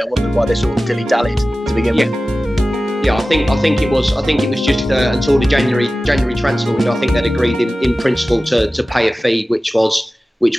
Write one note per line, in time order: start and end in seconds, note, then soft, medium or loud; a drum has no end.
0.16 0.41 A#1 medium
0.16 1.15 G#3 medium
0.16 0.37 C#4 medium
0.16 1.15 C#4 medium
0.16 1.16 F4 medium
0.16 0.66 F4 medium
0.16 0.37 G#4 medium
0.16 0.37 A#4 medium
0.16 1.16 A#4 medium
0.16 kick medium
0.16 closed hi-hat medium
0.33 closed hi-hat soft
0.46 0.71 A#1 medium
0.46 0.63 C#4 soft
0.46 0.62 G#4 medium
0.46 0.61 A#4 medium
0.46 closed hi-hat medium
0.62 0.76 C#4 medium
0.62 0.76 G#4 medium
0.62 0.80 G#4 medium
0.62 0.77 A#4 medium
0.62 kick medium
0.62 closed hi-hat soft
0.77 1.01 A#2 medium
0.77 1.26 F4 medium
0.77 muted clean electric guitar stroke soft
0.77 snare loud
0.92 1.04 C#4 soft
0.92 1.05 G#4 soft
0.92 1.07 C5 soft
0.92 closed hi-hat soft
1.05 1.26 C#4 medium
1.05 1.22 G#4 medium
1.05 1.21 A#4 medium
1.05 closed hi-hat medium
1.22 1.48 A#1 medium
1.22 1.86 G#4 medium
1.22 muted clean electric guitar stroke soft
1.22 closed hi-hat soft
1.36 muted clean electric guitar stroke soft
1.36 kick medium
1.36 closed hi-hat medium
1.53 muted clean electric guitar stroke soft
1.53 closed hi-hat soft
1.66 1.92 C#2 medium
1.66 1.83 C#4 medium
1.66 1.82 G#4 medium
1.66 1.81 A#4 medium
1.66 snare soft
1.66 closed hi-hat medium
1.83 1.96 C#4 soft
1.83 1.96 G#4 medium
1.83 1.97 A#4 medium
1.83 2.00 A#4 medium
1.83 closed hi-hat medium
1.97 2.10 A#2 medium
1.97 2.47 G#3 medium
1.97 2.47 C#4 medium
1.97 2.47 F4 medium
1.97 2.48 A#4 medium
1.97 2.47 C5 loud
1.97 snare loud
2.13 2.25 C#4 medium
2.13 2.26 G#4 medium
2.13 2.27 A#4 medium
2.13 closed hi-hat medium
2.26 2.41 A#1 medium
2.26 2.43 C#4 medium
2.26 2.43 G#4 medium
2.26 2.42 A#4 medium
2.26 closed hi-hat medium
2.43 2.58 G1 medium
2.43 2.61 A#4 medium
2.43 muted clean electric guitar stroke soft
2.43 closed hi-hat soft
2.57 2.71 G#1 medium
2.57 3.56 G#3 medium
2.57 3.56 C4 medium
2.57 3.57 F#4 medium
2.57 3.08 G#4 loud
2.57 3.57 A#4 medium
2.57 muted clean electric guitar stroke soft
2.57 kick medium
2.57 closed hi-hat medium
2.73 2.86 C4 medium
2.73 2.87 F#4 medium
2.73 2.87 A#4 medium
2.73 closed hi-hat soft
2.87 3.04 C4 medium
2.87 3.03 F#4 medium
2.87 3.02 A#4 medium
2.87 closed hi-hat medium
3.04 3.15 C2 medium
3.04 3.22 A#4 medium
3.04 kick medium
3.04 closed hi-hat soft
3.17 4.70 C5 medium
3.17 muted clean electric guitar stroke soft
3.17 snare loud
3.33 3.45 G#1 medium
3.33 3.46 C4 medium
3.33 3.47 F#4 medium
3.33 3.48 A#4 medium
3.33 closed hi-hat soft
3.47 3.79 G#2 medium
3.47 3.64 C4 medium
3.47 3.63 F#4 medium
3.47 3.63 C5 medium
3.47 kick medium
3.47 closed hi-hat medium
3.63 muted clean electric guitar stroke soft
3.63 closed hi-hat medium
3.77 4.08 A#1 medium
3.77 3.98 C4 medium
3.77 3.93 F#4 loud
3.77 3.92 A#4 medium
3.77 kick medium
3.77 closed hi-hat medium
3.93 muted clean electric guitar stroke medium
3.93 closed hi-hat soft
4.07 4.33 G#1 medium
4.07 muted clean electric guitar stroke soft
4.07 kick medium
4.07 snare soft
4.07 closed hi-hat medium
4.23 4.36 C4 medium
4.23 4.37 F#4 medium
4.23 4.37 A#4 medium
4.23 closed hi-hat medium
4.37 4.51 G#2 medium
4.37 4.66 G#3 medium
4.37 4.68 C4 medium
4.37 4.68 F#4 medium
4.37 4.68 C5 medium
4.37 muted clean electric guitar stroke soft
4.37 snare loud
4.53 muted clean electric guitar stroke soft
4.53 snare soft
4.53 closed hi-hat soft
4.67 4.81 A#1 medium
4.67 5.67 G#3 medium
4.67 4.88 C#4 medium
4.67 5.67 C#4 medium
4.67 5.67 F4 medium
4.67 4.83 G#4 medium
4.67 5.67 A#4 loud
4.67 4.82 A#4 medium
4.67 kick loud
4.67 closed hi-hat medium
4.84 4.96 A1 medium
4.84 muted clean electric guitar stroke soft
4.84 closed hi-hat soft
4.93 5.01 F#4 medium
4.97 5.22 A#1 medium
4.97 5.18 C#4 medium
4.97 5.39 F4 medium
4.97 5.18 G#4 medium
4.97 5.19 A#4 medium
4.97 closed hi-hat medium
5.15 closed hi-hat soft
5.27 5.53 A#1 medium
5.27 5.44 C#4 medium
5.27 5.43 G#4 medium
5.27 5.42 A#4 medium
5.27 closed hi-hat medium
5.38 5.47 G4 medium
5.44 5.56 C#4 medium
5.44 5.56 G#4 medium
5.44 6.07 G#4 medium
5.44 5.57 A#4 medium
5.44 kick medium
5.44 closed hi-hat soft
5.57 5.83 A#2 medium
5.57 muted clean electric guitar stroke soft
5.57 snare loud
5.73 5.85 C#4 soft
5.73 5.86 G#4 soft
5.73 5.88 C5 medium
5.73 closed hi-hat soft
5.86 6.07 C#4 medium
5.86 6.03 G#4 medium
5.86 6.02 A#4 medium
5.86 closed hi-hat medium
6.03 6.16 A#1 loud
6.03 6.65 F4 medium
6.03 muted clean electric guitar stroke soft
6.03 closed hi-hat medium
6.17 muted clean electric guitar stroke soft
6.17 kick medium
6.17 closed hi-hat medium
6.34 6.46 A#1 medium
6.34 muted clean electric guitar stroke soft
6.34 closed hi-hat soft
6.47 6.73 A#2 loud
6.47 6.65 C#4 medium
6.47 6.64 G#4 medium
6.47 6.63 A#4 medium
6.47 snare soft
6.47 closed hi-hat medium
6.64 6.77 C#4 soft
6.64 6.78 G#4 medium
6.64 6.81 G#4 medium
6.64 6.78 A#4 medium
6.64 closed hi-hat medium
6.78 6.91 A#2 medium
6.78 7.08 G#3 medium
6.78 7.07 C#4 medium
6.78 7.09 F4 medium
6.78 7.38 A#4 loud
6.78 7.08 A#4 medium
6.78 muted clean electric guitar stroke soft
6.78 snare loud
6.94 7.06 C#4 medium
6.94 7.08 G#4 medium
6.94 7.08 A#4 medium
6.94 closed hi-hat soft
7.08 7.22 D#2 medium
7.08 8.07 F#3 medium
7.08 7.24 C#4 medium
7.08 8.07 C#4 medium
7.08 8.07 D#4 medium
7.08 7.24 F#4 medium
7.08 8.07 A#4 medium
7.08 7.23 A#4 medium
7.08 kick loud
7.08 closed hi-hat medium
7.24 7.38 D2 medium
7.24 muted clean electric guitar stroke soft
7.24 closed hi-hat soft
7.37 7.52 D#2 medium
7.37 9.15 A#4 loud
7.37 muted clean electric guitar stroke soft
7.37 closed hi-hat medium
7.54 7.66 C#4 medium
7.54 7.67 F#4 medium
7.54 7.68 A#4 medium
7.54 closed hi-hat soft
7.68 7.84 C#4 medium
7.68 7.83 F#4 medium
7.68 7.82 A#4 medium
7.68 closed hi-hat medium
7.83 7.96 C#2 medium
7.83 muted clean electric guitar stroke soft
7.83 kick medium
7.83 closed hi-hat soft
7.98 muted clean electric guitar stroke soft
7.98 snare loud
8.14 8.26 D#2 medium
8.14 8.26 C#4 medium
8.14 8.27 F#4 medium
8.14 8.28 A#4 medium
8.14 closed hi-hat soft
8.27 8.53 D#3 medium
8.27 8.44 C#4 medium
8.27 8.44 F#4 medium
8.27 8.43 C5 medium
8.27 kick medium
8.27 closed hi-hat medium
8.44 muted clean electric guitar stroke soft
8.44 closed hi-hat soft
8.58 8.83 D#2 medium
8.58 muted clean electric guitar stroke soft
8.58 kick medium
8.58 closed hi-hat medium
8.75 muted clean electric guitar stroke soft
8.75 closed hi-hat soft
8.88 9.13 D#2 medium
8.88 9.04 C#4 medium
8.88 9.04 F#4 medium
8.88 9.04 C5 medium
8.88 kick medium
8.88 closed hi-hat medium
9.04 9.17 C#4 soft
9.04 9.18 F#4 medium
9.04 9.18 A#4 medium
9.04 closed hi-hat medium
9.17 9.32 D#3 medium
9.17 9.68 F#3 medium
9.17 9.68 C#4 medium
9.17 9.38 C#4 medium
9.17 9.68 D#4 medium
9.17 9.34 F#4 medium
9.17 9.68 A#4 medium
9.17 9.34 A#4 medium
9.17 9.46 F#5 medium
9.17 snare loud
9.35 muted clean electric guitar stroke soft
9.35 closed hi-hat soft
9.48 9.61 D#2 medium
9.48 9.76 A#5 medium
9.48 muted clean electric guitar stroke soft
9.48 open hi-hat medium
9.64 9.76 D2 medium
9.64 9.79 C#4 medium
9.64 9.79 F#4 medium
9.64 9.78 A#4 medium
9.64 closed hi-hat soft